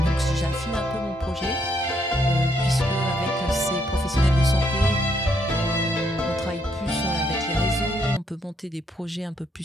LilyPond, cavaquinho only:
\new Staff \with { instrumentName = "Cavaquinho" } { \time 6/8 \key c \major \tempo 4. = 88 <e' g' c'' e''>4 <e' g' c'' e''>8 <e' g' c'' e''>4 <g' c'' e''>8 | \key f \major <f' a' c'' f''>4 <f' a' c'' f''>8 <f' a' c'' f''>4 <a' c'' f''>8 | <f' g' b' d''>4 <f' g' b' d''>8 <f' g' b' d''>4 <g' b' d''>8 | <e' g' c'' e''>4 <e' g' c'' e''>8 <e' g' c'' e''>4 <g' c'' e''>8 |
<e' a' c'' e''>4 <e' a' c'' e''>8 <e' a' c'' e''>4 <a' c'' e''>8 | <d' a' d'' f''>4 <d' a' d'' f''>8 <d' a' d'' f''>4 <a' d'' f''>8 | }